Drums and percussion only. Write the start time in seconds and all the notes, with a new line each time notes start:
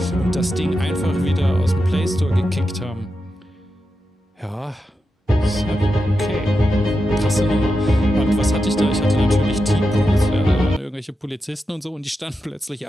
0.12 taiko
5.29 taiko
5.81 taiko
6.59 taiko
7.49 taiko
7.88 taiko
8.40 taiko
9.17 taiko
10.07 taiko
10.46 taiko